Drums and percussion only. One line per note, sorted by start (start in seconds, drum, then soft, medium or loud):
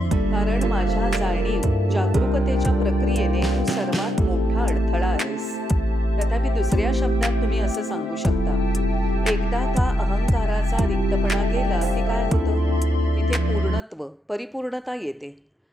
0.11 kick loud
0.11 closed hi-hat medium
0.61 closed hi-hat medium
1.13 clap loud
1.13 closed hi-hat medium
1.63 kick medium
1.63 closed hi-hat medium
2.14 kick medium
2.14 closed hi-hat medium
2.65 kick medium
2.65 closed hi-hat medium
3.16 closed hi-hat medium
3.42 snare medium
3.68 snare medium
3.68 closed hi-hat medium
3.93 snare medium
4.18 kick loud
4.18 closed hi-hat medium
4.68 closed hi-hat medium
5.20 clap loud
5.20 closed hi-hat medium
5.70 kick medium
5.70 closed hi-hat medium
6.21 closed hi-hat medium
6.72 kick medium
6.72 closed hi-hat medium
7.23 clap loud
7.23 closed hi-hat medium
7.74 closed hi-hat medium
8.25 kick loud
8.25 closed hi-hat medium
8.75 closed hi-hat medium
9.27 clap loud
9.27 closed hi-hat medium
9.76 kick medium
9.76 closed hi-hat medium
10.28 kick medium
10.28 closed hi-hat medium
10.79 kick medium
10.79 closed hi-hat medium
11.30 clap loud
11.30 closed hi-hat medium
11.81 open hi-hat medium
12.31 kick loud
12.31 closed hi-hat medium
12.82 closed hi-hat medium
13.33 clap loud
13.33 closed hi-hat medium